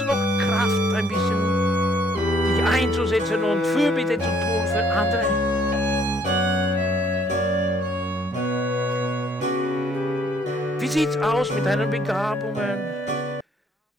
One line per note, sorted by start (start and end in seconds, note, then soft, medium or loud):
0.00 0.11 A2 medium
0.00 0.12 C#5 medium
0.09 1.09 G2 medium
0.09 1.11 G2 medium
0.09 0.60 B4 medium
0.09 1.10 D6 loud
0.60 0.94 A4 medium
1.12 2.18 F#2 medium
1.12 2.13 F#2 medium
1.12 1.88 D4 medium
1.12 2.17 B4 medium
1.12 1.88 B4 medium
1.12 2.18 C#6 loud
2.15 3.18 E2 medium
2.15 3.16 E2 medium
2.15 2.67 G4 medium
2.15 3.19 B5 loud
2.65 3.20 A4 medium
3.19 4.19 E3 medium
3.19 4.18 E3 medium
3.19 3.93 C#4 soft
3.19 4.19 B4 loud
3.19 3.93 C#5 medium
4.19 5.21 F2 medium
4.19 5.20 F2 medium
4.19 5.99 C#5 loud
4.19 4.68 G#5 loud
4.71 5.24 F5 medium
5.22 6.23 C#2 medium
5.22 6.22 C#2 medium
5.22 5.97 C#4 soft
5.22 5.74 C#5 loud
5.22 5.97 C#5 medium
5.73 6.25 G#5 loud
6.25 7.25 F#2 medium
6.25 7.27 F#2 medium
6.25 7.25 B3 soft
6.25 7.26 D4 soft
6.25 7.26 F#4 medium
6.25 8.02 C#5 loud
6.25 6.76 F#5 loud
6.77 7.28 E5 medium
7.29 8.30 F#2 medium
7.29 8.32 F#2 medium
7.29 8.30 A#3 soft
7.29 8.30 E4 soft
7.29 8.30 F#4 soft
7.29 7.80 D5 medium
7.81 8.33 C#5 medium
8.34 9.36 B2 medium
8.34 9.42 B2 medium
8.34 9.26 B4 medium
8.34 9.42 C#5 medium
9.40 10.45 C#3 medium
9.40 10.42 C#3 medium
9.40 10.17 B3 soft
9.40 10.17 D4 medium
9.40 9.90 F#4 medium
9.40 10.18 F#4 soft
9.40 11.51 B4 medium
9.94 10.46 G4 medium
10.45 11.48 D3 medium
10.45 11.47 D3 medium
10.45 10.96 F#4 medium
10.97 11.52 A4 medium
11.50 12.51 C#3 medium
11.50 12.53 C#3 medium
11.50 12.26 B3 soft
11.50 12.26 D4 soft
11.50 12.26 F#4 soft
11.50 11.79 B4 medium
11.77 12.03 C#5 medium
12.05 12.29 D5 medium
12.30 12.55 C#5 medium
12.55 13.03 B2 soft
12.55 13.04 B2 medium
12.55 13.41 B4 medium
12.55 13.41 D5 medium
13.07 13.41 C#3 soft
13.07 13.41 C#3 medium
13.07 13.41 B3 soft
13.07 13.41 D4 soft
13.07 13.41 F#4 soft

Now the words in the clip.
du noch Kraft, ein bisschen dich einzusetzen und Fürbitte zu tun für andere? Wie sieht es aus mit deinen Begabungen?